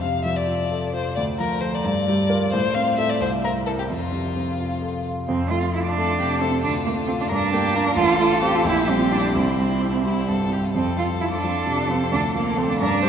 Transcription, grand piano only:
Already playing: F2
0.02 C3
0.25 F3
0.48 F4
0.71 A4
0.94 F4
1.17 D2
1.40 F3
1.63 F4 A4
1.84 G2
2.07 G3
2.29 F4 A#4
2.54 A2
2.76 C4
2.98 F4 A4
3.20 C2
3.44 C4
3.67 E4 A#4
3.90 F2
4.12 C3
4.37 C4
4.60 F4
4.82 A4
5.05 F4
5.28 F2
5.50 A3
5.75 F4
5.97 A3
6.20 C3
6.42 A3
6.64 D2
6.86 A3
7.08 F4 A4
7.30 G2
7.53 A#3
7.74 D4 F4
7.96 A1
8.20 A3
8.41 C4 F4
8.64 A#1
8.87 G3
9.12 D4 G4
9.35 C2
9.58 G3
9.82 E4
10.04 G3
10.29 G2
10.50 G3
10.74 F2
10.98 F3
11.22 F4
11.44 F3
11.67 C3
11.89 F3
12.12 D2
12.35 F3
12.57 F4 A4
12.80 G2
13.03 G3

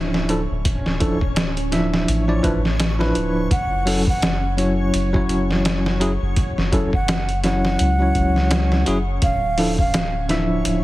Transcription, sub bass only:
Already playing: D1
0.51 D1
0.86 D1
2.08 A1
2.44 A1
3.16 D1
3.51 F#1
4.94 F#1
6.22 F#1
6.58 F#1
7.80 C#2
8.15 C#2
8.88 F#1
9.22 D1
10.66 D1

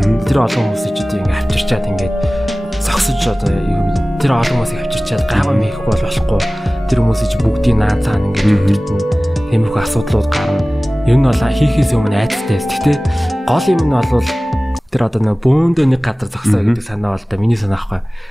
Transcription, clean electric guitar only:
Already playing: F3 C4
0.02 G#3
0.51 G#3 D#4 G4
1.00 G4
1.50 G#3
2.48 G#3
3.46 D#3
3.96 F#3
4.45 F#3 C#4 F4
4.94 D#4
5.18 F4
5.43 F#3
6.41 F#3
7.40 B3
7.89 D4
8.38 D4 A4 C#5
9.36 D4
10.34 D4
11.33 A3
11.82 C4
12.31 C4 G4 B4
12.81 B4
13.30 C4
14.28 C4

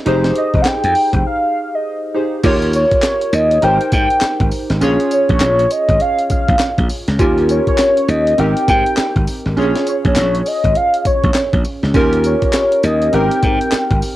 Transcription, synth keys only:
0.06 D#4 G4 G#4 C5
2.14 D#4 G4 G#4 C5
2.43 F4 G4 A#4 C#5
3.62 D#4 G4 A#4 C5
4.81 C#4 F4 G#4 C#5
7.19 C#4 F4 G4 A#4
8.38 C4 D#4 G4 A#4
9.56 C#4 F4 G#4 C#5
11.94 C#4 F4 G4 A#4
13.13 C4 D#4 G4 A#4

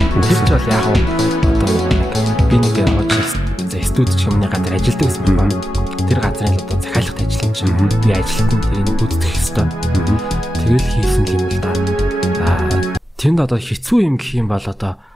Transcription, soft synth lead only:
0.11 F#4
0.35 F#4
0.59 F#4
1.07 E4
1.43 E4
1.67 F#4
2.15 G#4
2.51 G#4
2.75 E4
2.99 E4
11.03 F#4
11.27 F#4
11.63 G#4
11.87 G#4
12.11 G#4
12.59 F#4

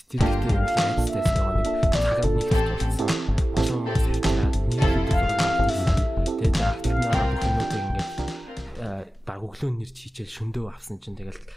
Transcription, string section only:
0.20 A#3 F4 G4
2.51 C4 G4 A4
3.85 C4 G4 A4
4.82 E4 F4 A4
7.12 C4 F4 A#4
8.46 C4 F4 A#4

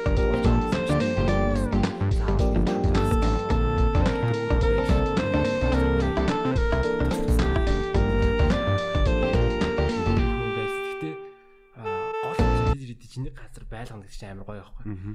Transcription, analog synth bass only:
0.06 G1
0.34 A#1
0.45 A#1
0.72 D2
0.89 D2
1.17 F#1
1.28 G1
1.73 G1
1.84 G2
2.01 G2
2.28 G1
2.56 G1
2.84 F1
2.95 G1
3.22 A1
3.50 A#1
3.95 F2
4.06 A#2
4.23 A#2
4.50 A#1
4.78 C2
4.89 C2
5.17 D2
5.34 D2
5.62 B1
5.73 C2
6.17 C2
6.28 C3
6.45 C3
6.73 C2
7.01 C2
7.28 A#1
7.39 C2
7.67 F#1
7.95 G1
8.39 D2
8.50 G2
8.67 G2
8.95 G1
9.23 A#1
9.33 A#1
9.62 D2
9.78 D2
10.06 F#1
12.39 A#1

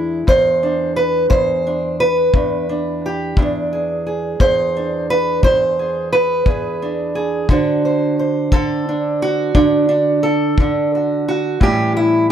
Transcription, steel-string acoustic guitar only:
Already playing: E2 G#3 D4 E4
0.27 E2 C5
0.63 D4
0.96 B4
1.30 E2 C5
1.67 D4
2.00 B4
2.34 E2 D4
2.69 D4
3.06 G4
3.38 E2 D4
3.73 G#4
4.07 G#4
4.40 E2 C5
4.77 D4
5.10 B4
5.44 E2 C5
5.79 G#4
6.13 B4
6.46 E2 G#4
6.82 D4
7.15 G#4
7.50 D3 D4 F#4 C5
7.85 C5
8.19 C5
8.52 D3 A4
8.89 D4
9.22 F#4
9.55 D3 D4
9.89 D4
10.23 A4
10.59 D3 D4
10.95 F#4
11.28 F#4
11.60 A2 E3 G3 C#4 G4
11.97 E4

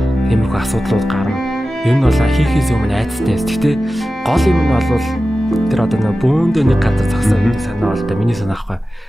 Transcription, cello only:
0.13 G3
0.52 G3
1.29 C4
1.67 E4
2.07 D4
2.45 C4
2.84 B3
3.23 A3
4.00 C4
5.15 A3
5.91 G3
6.30 A3
6.69 B3

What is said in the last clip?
тиймэрхүү асуудлууд гарна. Ер нь бол хийхээс өмнө айцтай. Гэхдээ гол юм нь бол тэр одоо нэг бөөндөө нэг газар зогсоо гэдэг санаа бол та миний санаа ахгүй